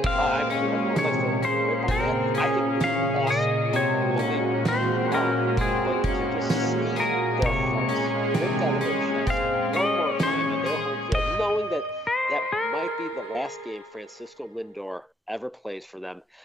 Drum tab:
CC |x-------|--------|--------|x-------|
HH |-xxxxxxx|xxxxxxxx|xxxxxxxx|--------|
SD |--o---o-|--o---o-|--o---o-|--------|
BD |o---o---|----oo--|o---o---|o-------|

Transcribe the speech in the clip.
I, I mean, everyone likes to rip on that. I think it would be awesome. Believe me. Um, but to just see their hearts ripped out of their chest one more time on their home field, knowing that that might be the last game Francisco Lindor ever plays for them,